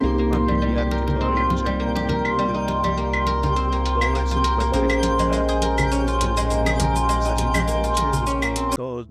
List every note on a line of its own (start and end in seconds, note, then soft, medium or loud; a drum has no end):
0.00 4.71 C2 medium
0.00 4.70 A#3 medium
0.00 0.19 A#3 medium
0.00 1.20 C4 medium
0.00 0.55 D#4 medium
0.00 4.71 D#4 medium
0.00 0.32 F4 medium
0.00 8.76 G4 medium
0.00 0.91 A#4 medium
0.00 8.76 G5 medium
0.00 shaker soft
0.05 4.72 G4 medium
0.19 1.79 A#3 medium
0.19 shaker soft
0.32 1.36 F4 medium
0.32 closed hi-hat medium
0.32 muted conga medium
0.48 0.61 G3 medium
0.48 high conga medium
0.48 claves medium
0.48 shaker medium
0.62 1.65 G3 medium
0.78 1.95 G4 medium
0.78 shaker soft
0.91 1.07 A#4 medium
0.91 closed hi-hat medium
0.91 muted conga soft
1.07 2.09 A#4 medium
1.07 low conga medium
1.21 3.56 C4 medium
1.37 1.50 F4 medium
1.37 claves medium
1.37 shaker soft
1.50 2.25 F4 medium
1.50 closed hi-hat medium
1.50 muted conga soft
1.50 high conga medium
1.66 2.37 G3 medium
1.66 muted conga soft
1.80 2.97 A#3 medium
1.80 shaker soft
1.95 4.31 G4 medium
1.95 muted conga medium
2.09 3.27 A#4 medium
2.09 closed hi-hat medium
2.09 high conga soft
2.09 low conga medium
2.25 2.68 F4 medium
2.25 claves medium
2.25 shaker medium
2.39 2.83 G3 medium
2.39 shaker soft
2.54 5.25 D#4 medium
2.54 shaker soft
2.68 3.13 F4 medium
2.68 closed hi-hat medium
2.68 muted conga medium
2.84 4.79 G3 medium
2.84 high conga medium
2.84 shaker medium
2.97 3.72 A#3 medium
2.97 shaker soft
3.13 3.43 F4 medium
3.13 claves medium
3.13 shaker soft
3.27 4.44 A#4 medium
3.27 closed hi-hat medium
3.27 muted conga soft
3.43 3.86 F4 medium
3.43 low conga medium
3.43 shaker medium
3.56 5.98 C4 medium
3.56 shaker soft
3.72 4.01 A#3 medium
3.72 shaker soft
3.86 4.31 F4 medium
3.86 closed hi-hat medium
4.01 4.15 A#3 medium
4.01 claves medium
4.01 shaker medium
4.15 4.60 A#3 medium
4.15 shaker soft
4.31 5.03 F4 medium
4.31 high conga soft
4.31 shaker soft
4.44 5.62 A#4 medium
4.44 closed hi-hat medium
4.60 4.73 A#3 medium
4.60 shaker medium
4.72 8.76 A#1 medium
4.72 4.89 A#3 medium
4.72 8.76 C#4 medium
4.72 8.76 C5 medium
4.72 shaker medium
4.76 8.76 G#4 medium
4.90 6.50 A#3 medium
4.90 claves medium
4.90 shaker soft
5.03 6.07 F4 medium
5.03 closed hi-hat medium
5.03 muted conga medium
5.19 5.31 G#3 medium
5.19 high conga medium
5.19 shaker medium
5.33 6.36 G#3 medium
5.33 shaker soft
5.49 6.66 G#4 medium
5.49 shaker soft
5.62 5.78 A#4 medium
5.62 closed hi-hat medium
5.62 muted conga soft
5.78 6.79 A#4 medium
5.78 low conga medium
5.78 claves medium
5.78 shaker medium
5.92 8.26 C#4 medium
5.92 shaker soft
6.08 6.21 F4 medium
6.08 shaker soft
6.21 6.95 F4 medium
6.21 closed hi-hat medium
6.21 muted conga soft
6.21 high conga medium
6.37 7.08 G#3 loud
6.37 muted conga soft
6.37 shaker medium
6.50 7.67 A#3 medium
6.50 shaker medium
6.66 8.76 G#4 medium
6.66 muted conga medium
6.66 claves medium
6.66 shaker soft
6.79 7.97 A#4 medium
6.79 closed hi-hat medium
6.79 high conga medium
6.79 low conga medium
6.96 7.38 F4 medium
6.96 shaker medium
7.09 7.53 G#3 medium
7.09 shaker medium
7.25 8.76 D#4 medium
7.25 shaker soft
7.38 7.83 F4 medium
7.38 closed hi-hat medium
7.38 muted conga medium
7.54 8.76 G#3 medium
7.54 high conga medium
7.54 claves medium
7.54 shaker medium
7.68 8.42 A#3 medium
7.68 shaker medium
7.84 8.13 F4 medium
7.84 shaker soft
7.97 8.76 A#4 medium
7.97 closed hi-hat medium
7.97 muted conga soft
8.13 8.76 F4 medium
8.13 low conga medium
8.13 shaker medium
8.27 8.62 C#4 medium
8.27 shaker soft
8.42 8.76 A#3 medium
8.42 claves medium
8.42 shaker soft
8.56 8.76 C4 medium
8.56 closed hi-hat medium
8.72 8.76 C#4 medium
8.72 shaker medium